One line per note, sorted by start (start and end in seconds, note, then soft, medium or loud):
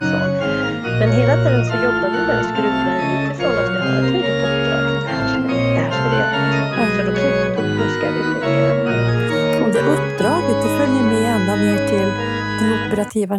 0.00 0.25 F#1 medium
0.00 0.25 F#2 medium
0.00 0.17 D#4 medium
0.00 0.25 F#5 medium
0.19 0.38 C#4 medium
0.41 0.68 G#1 medium
0.41 0.68 G#2 medium
0.41 0.60 C4 medium
0.41 0.68 F5 medium
0.64 1.56 A#3 medium
0.84 1.59 A#1 medium
0.84 1.58 A#2 medium
0.84 1.58 F#4 medium
0.84 1.03 D#5 medium
1.06 1.33 C#5 medium
1.48 1.67 D#5 medium
1.70 1.97 A1 medium
1.70 1.97 A2 medium
1.70 3.16 A3 medium
1.70 2.43 F4 medium
1.70 1.97 F5 medium
2.13 2.40 A#1 medium
2.13 2.40 A#2 soft
2.13 2.40 F#5 medium
2.55 2.81 C2 medium
2.55 2.81 C3 medium
2.55 3.27 A4 medium
2.55 2.81 F5 medium
2.98 3.24 C#2 medium
2.98 3.24 C#3 medium
2.98 3.24 D#5 medium
3.39 3.66 A#1 medium
3.39 3.65 A#2 medium
3.39 3.57 F3 medium
3.39 3.65 C#5 medium
3.39 4.84 F5 medium
3.60 3.78 F#3 medium
3.81 4.07 C2 medium
3.81 4.07 C3 medium
3.81 3.99 G#3 medium
3.81 4.08 C5 medium
4.02 4.93 A#3 medium
4.23 4.96 C#2 medium
4.23 4.96 C#3 medium
4.23 4.41 A#4 medium
4.44 4.70 G#4 medium
4.86 5.04 A#4 medium
5.08 5.34 A1 medium
5.08 5.34 A2 medium
5.08 5.80 C4 medium
5.08 5.34 C5 medium
5.08 5.34 F5 medium
5.49 5.75 A#1 medium
5.49 5.75 A#2 medium
5.49 5.75 C#5 medium
5.49 5.75 D#5 medium
5.91 6.17 C2 medium
5.91 6.17 C3 medium
5.91 6.63 A3 medium
5.91 6.17 C5 medium
5.91 6.09 F5 medium
6.12 6.30 F#5 medium
6.32 6.59 C#2 medium
6.32 6.58 C#3 medium
6.32 6.59 A#4 medium
6.32 6.51 F5 medium
6.52 6.71 D#5 medium
6.72 7.46 B1 medium
6.72 7.46 B2 medium
6.72 7.46 G#3 medium
6.72 7.46 G#4 medium
6.72 6.99 D#5 medium
7.15 7.42 C#5 medium
7.57 7.84 G#1 medium
7.57 7.84 G#2 medium
7.57 8.31 B3 medium
7.57 8.31 F#4 medium
7.57 7.76 B4 medium
7.78 8.05 A#4 medium
8.00 8.27 D#2 medium
8.00 8.27 D#3 medium
8.22 8.40 B4 medium
8.42 8.70 C#2 medium
8.42 8.69 C#3 medium
8.42 9.93 A#3 medium
8.42 8.69 E4 medium
8.42 8.69 C#5 medium
8.86 9.14 A#1 medium
8.86 9.13 A#2 medium
8.86 9.05 F#4 medium
8.86 9.13 D#5 medium
9.08 9.26 G#4 medium
9.30 9.57 D#2 medium
9.30 9.57 D#3 medium
9.30 9.57 A#4 medium
9.30 9.57 C#5 medium
9.74 10.01 C#2 medium
9.74 10.01 C#3 medium
9.74 9.93 G4 medium
9.74 10.02 B4 medium
9.96 10.15 G#4 medium
10.19 12.84 G#1 medium
10.19 12.84 G#2 medium
10.19 10.38 B3 medium
10.19 12.84 B4 medium
10.19 12.84 G#5 medium
10.41 10.60 C#4 medium
10.64 10.82 D#4 medium
10.85 11.04 C#4 medium
11.07 11.35 B3 medium
11.52 11.70 D#4 medium
11.74 11.92 C#4 medium
11.97 12.15 B3 medium
12.18 12.37 A#3 soft
12.41 12.59 G#3 medium
12.62 12.81 A#3 soft
12.84 13.10 B3 medium